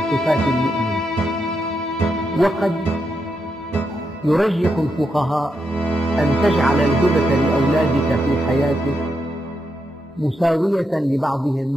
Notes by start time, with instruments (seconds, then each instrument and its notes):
Already playing: violin E4
0.38 cello E2, viola G#3, violin E5
1.17 cello E2, viola G#3, violin E5
2.00 cello E2, viola G#3, violin E5
2.86 cello E2, viola G#3, violin E5
3.73 cello E2, viola G#3, violin E5
4.64 cello E2, viola G#3, violin E5
5.57 cello E2, viola G#3, violin E4 E5